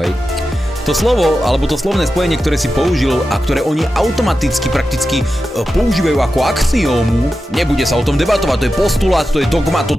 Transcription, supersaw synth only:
0.05 F4 A4 F5
0.29 F4 A4 E5
0.52 G4 A#4 D5
0.87 G4 A#4 D5
1.22 G4 A#4 D5
1.46 G4 A#4 E5
1.93 G4 A#4 C5
2.04 G4 A#4 E5
2.16 G4 A#4 F5
2.40 F4 A4 D5
2.75 F4 A4 D5
3.10 F4 A4 D5
3.33 F4 A4 E5
3.80 F4 A4 F5
4.04 F4 A4 E5
4.27 E4 G4 C5
4.62 E4 G4 C5
4.97 E4 G4 C5
5.21 E4 G4
5.68 E4 G4 E5
5.91 E4 G4 D5
6.14 F4 A4 D5
6.50 F4 A4 D5
6.85 F4 A4 D5
7.08 F4 A4 E5
7.55 F4 A4 F5
7.79 F4 A4 E5
8.02 G4 A#4 D5
8.37 G4 A#4 D5
8.72 G4 A#4 D5
8.96 G4 A#4
9.43 G4 A#4 F5
9.66 G4 A#4 E5
9.90 F4 A4 D5

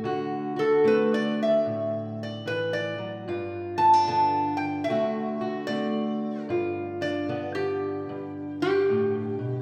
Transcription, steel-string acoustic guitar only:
0.04 D3 F#4
0.56 F#4
0.84 A3 C4
1.66 A2
2.46 E3
2.98 F#3
3.28 G2 F4
3.78 B3
3.93 D4
4.08 D3 B3
4.89 D3 A3 C4 F#4
5.41 F#4
5.68 A3 C4
6.49 G2 F4
7.01 D4
7.28 D3 B3
8.09 G2
8.89 A2
9.39 B2

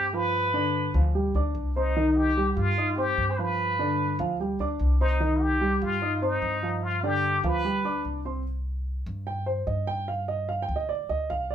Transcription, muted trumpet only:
Already playing: G4
0.14 B4
1.75 D#4
2.16 G4
2.56 F4
2.96 G4
3.31 C5
3.37 B4
5.00 D#4
5.41 G4
5.82 F4
6.22 D#4
6.83 F4
7.04 G4
7.46 B4

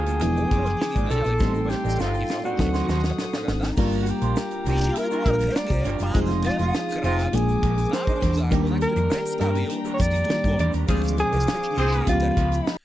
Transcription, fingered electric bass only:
Already playing: D2
0.21 E1
0.51 F#1
0.96 G#1
1.10 B1
1.25 A#1
1.40 A1
1.85 A1
1.99 G1
2.59 D2
2.88 D#2
3.48 G#1
3.77 G1
4.22 A#1
4.67 C2
5.26 A#1
5.70 C2
5.85 G1
6.00 F#1
6.15 F1
6.59 F1
7.04 F1
7.33 A#1
7.63 A#1
8.22 E2
8.52 D#2
8.96 F2
9.41 G2
10.00 F2
10.44 G2
10.59 E2
10.74 D#2
10.89 D2
11.33 C2
11.77 C2
12.07 C#2
12.37 C#2

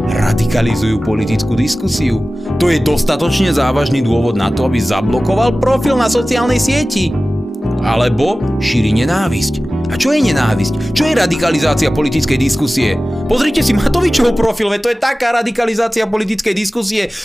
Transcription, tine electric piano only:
0.00 E3 G3 B3 C4 F#4
0.09 C#4
0.65 D#3 A3 C4 D4 F#4
1.16 D#3 A3 C4 D4
1.20 A4
1.29 G#3 A#3 C4 D#4
1.33 F#4
1.94 G#3 B3 D4 F4 G4
2.45 G#3 B3 D4 F4 G4
3.23 A3 C4 D4 E4
3.27 G4
3.74 A3 C4 D4 E4
3.79 F#4
3.90 B4
4.09 A4
4.22 G4
4.41 E4
4.52 G3 B3 D4 E4 F#4
5.03 G3 B3 D4 E4
5.07 A4
5.16 G3 B3 C4 E4 F#4
5.25 C#4
5.81 A3 C4 D4 D#4
5.86 F#4
6.33 A3 C4 D4 D#4 A4
6.45 G#3 A#3 C4 D#4
6.50 F4
6.56 F#4
7.11 G#3 B3 D4 F4
7.15 G4
7.62 G#3 B3 D4 F4
7.66 G4
7.73 G#4
7.77 D5
7.96 B4
8.09 G#4
8.28 F4
8.40 A3 C4 D4 E4 G4
8.90 A3 C4 D4 E4
8.95 F#4
9.69 G3 B3 D4 E4
9.73 F#4
10.19 G3 B3 D4 E4
10.23 F#4
10.32 G3 B3 C#4 E4 F#4
10.97 A3 C4 D4 D#4
11.01 F#4
11.48 A3 C4 D4 D#4 F#4
11.61 G#3 A#3 C4 D#4
11.65 F#4
12.26 G#3 B3 D4 F4 G4
12.78 G#3 B3 D4 F4 G4
12.94 D5
13.12 F5
13.26 D5
13.45 B4
13.56 A3 C4 D4 E4
13.61 G4
14.08 A3 C4 D4 D#4
14.12 A4
14.17 E4
14.42 D5

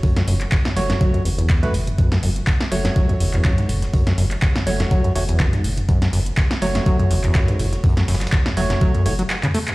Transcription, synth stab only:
Already playing: A3 F#4 C#5
0.76 A3 F#4 C#5
1.63 A3 F#4 B4
2.72 A3 F#4 C#5
4.67 A3 F#4 C#5
5.16 A3 F#4 C#5
6.62 A3 F#4 C#5
8.57 A3 F#4 C#5
9.06 A3 F#4 C#5

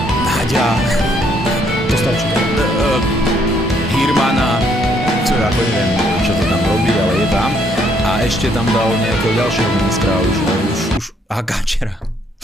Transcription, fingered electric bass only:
0.09 D#2
0.55 B1
1.00 A1
1.44 G#1
1.89 A1
2.35 B1
2.57 muted fingered electric bass stroke
2.80 C#2
3.25 D#2
3.70 E2
4.16 G#2
4.61 B2
5.06 D#3
5.52 B2
5.96 G#2
6.42 E2
6.86 C#2
7.32 B1
7.78 E1
8.22 F#1
8.68 G#1
9.12 A1
9.57 B1
10.02 C#2
10.46 D#2
10.91 E2

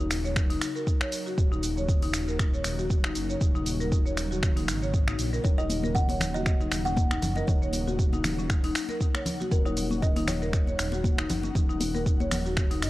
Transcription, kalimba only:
5.44 C#5
5.58 D#5
5.95 F#5
6.34 D#5
6.85 F#5
7.36 D#5
7.47 C#5
9.52 A#4
9.66 C#5
10.02 D#5
10.28 C#5

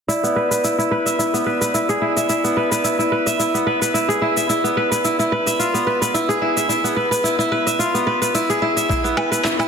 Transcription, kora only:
0.08 E4
0.23 B3
0.36 B4
0.51 B4
0.64 E4
0.78 E4
0.91 B4
1.06 E5
1.19 E4
1.34 B3
1.46 B4
1.61 B4
1.74 E4
1.89 G#4
2.02 E4
2.17 E5
2.29 E4
2.44 B3
2.57 B4
2.71 B4
2.84 E4
2.99 E4
3.12 B4
3.26 E5
3.39 E4
3.54 B3
3.67 B4
3.82 B4
3.94 E4
4.09 G#4
4.22 E4
4.37 E5
4.49 E4
4.64 B3
4.77 B4
4.92 B4
5.04 E4
5.19 E4
5.32 B4
5.47 E5
5.59 F4
5.74 B3
5.87 B4
6.02 B4
6.14 E4
6.29 G#4
6.42 E4
6.57 E5
6.69 E4
6.84 B3
6.96 B4
7.11 B4
7.24 E4
7.39 E4
7.52 B4
7.67 E5
7.79 F4
7.94 B3
8.07 B4
8.22 B4
8.35 E4
8.50 G#4
8.62 E4
8.77 E5
8.89 E4
9.04 B3
9.17 B4
9.32 B4
9.44 E4
9.59 E4

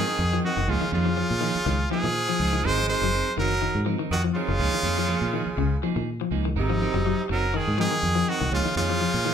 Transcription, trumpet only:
Already playing: G#4
0.45 F#4
0.70 F4
0.94 F4
1.92 G#4
2.66 C5
2.90 C5
3.40 A#4
4.12 F#4
4.35 F4
6.58 D#4
7.32 A#4
7.57 G#4
7.81 G#4
8.29 F#4
8.54 F4
8.77 F4

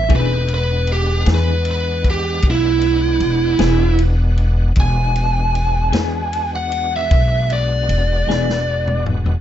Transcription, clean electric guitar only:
0.09 E3 B3 D4 G#4
1.26 E3 B3 D4 G#4
3.59 E3 B3 D4 G#4
5.92 E3 B3 D4 G#4
8.29 E3 B3 D4 G#4

